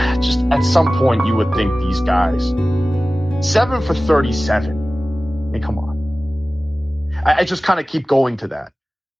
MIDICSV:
0, 0, Header, 1, 4, 480
1, 0, Start_track
1, 0, Key_signature, 2, "major"
1, 0, Tempo, 645856
1, 1151, Time_signature, 6, 3, 24, 8
1, 1151, Tempo, 695249
1, 2111, Tempo, 765306
1, 5665, End_track
2, 0, Start_track
2, 0, Title_t, "Felt piano"
2, 0, Program_c, 0, 0
2, 0, Note_on_c, 0, 83, 88
2, 151, Note_off_c, 0, 83, 0
2, 418, Note_on_c, 0, 83, 71
2, 576, Note_off_c, 0, 83, 0
2, 587, Note_on_c, 0, 83, 58
2, 643, Note_on_c, 0, 85, 74
2, 652, Note_off_c, 0, 83, 0
2, 878, Note_off_c, 0, 85, 0
2, 890, Note_on_c, 0, 85, 75
2, 1126, Note_off_c, 0, 85, 0
2, 1132, Note_on_c, 0, 86, 78
2, 2075, Note_off_c, 0, 86, 0
2, 5665, End_track
3, 0, Start_track
3, 0, Title_t, "Steel-string acoustic guitar"
3, 0, Program_c, 1, 25
3, 0, Note_on_c, 1, 47, 65
3, 0, Note_on_c, 1, 50, 57
3, 0, Note_on_c, 1, 59, 58
3, 0, Note_on_c, 1, 61, 57
3, 0, Note_on_c, 1, 66, 64
3, 194, Note_off_c, 1, 61, 0
3, 197, Note_on_c, 1, 61, 50
3, 415, Note_off_c, 1, 50, 0
3, 424, Note_off_c, 1, 47, 0
3, 424, Note_on_c, 1, 50, 53
3, 427, Note_off_c, 1, 66, 0
3, 430, Note_on_c, 1, 66, 56
3, 658, Note_off_c, 1, 59, 0
3, 667, Note_on_c, 1, 59, 49
3, 909, Note_off_c, 1, 61, 0
3, 912, Note_on_c, 1, 61, 51
3, 1124, Note_off_c, 1, 59, 0
3, 1149, Note_on_c, 1, 47, 60
3, 1153, Note_on_c, 1, 59, 53
3, 1170, Note_off_c, 1, 61, 0
3, 1624, Note_on_c, 1, 61, 45
3, 1848, Note_off_c, 1, 50, 0
3, 1857, Note_on_c, 1, 50, 49
3, 1860, Note_off_c, 1, 66, 0
3, 1862, Note_off_c, 1, 47, 0
3, 1863, Note_on_c, 1, 66, 54
3, 2099, Note_off_c, 1, 59, 0
3, 2107, Note_on_c, 1, 59, 45
3, 2334, Note_off_c, 1, 61, 0
3, 2342, Note_on_c, 1, 61, 47
3, 2549, Note_off_c, 1, 59, 0
3, 2551, Note_off_c, 1, 61, 0
3, 2551, Note_off_c, 1, 66, 0
3, 2577, Note_on_c, 1, 38, 48
3, 2634, Note_off_c, 1, 50, 0
3, 2642, Note_on_c, 1, 50, 46
3, 2704, Note_on_c, 1, 57, 45
3, 2766, Note_on_c, 1, 61, 44
3, 2828, Note_on_c, 1, 66, 40
3, 4873, Note_off_c, 1, 38, 0
3, 4938, Note_off_c, 1, 50, 0
3, 5000, Note_off_c, 1, 57, 0
3, 5062, Note_off_c, 1, 61, 0
3, 5124, Note_off_c, 1, 66, 0
3, 5665, End_track
4, 0, Start_track
4, 0, Title_t, "Analog synth bass"
4, 0, Program_c, 2, 38
4, 0, Note_on_c, 2, 35, 98
4, 392, Note_off_c, 2, 35, 0
4, 424, Note_on_c, 2, 42, 85
4, 1143, Note_on_c, 2, 35, 88
4, 1154, Note_off_c, 2, 42, 0
4, 1832, Note_off_c, 2, 35, 0
4, 1859, Note_on_c, 2, 42, 80
4, 2553, Note_off_c, 2, 42, 0
4, 2578, Note_on_c, 2, 38, 80
4, 4849, Note_off_c, 2, 38, 0
4, 5665, End_track
0, 0, End_of_file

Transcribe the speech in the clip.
just at some point you would think these guys seven for 37. I mean, come on. I, I just kind of keep going to that.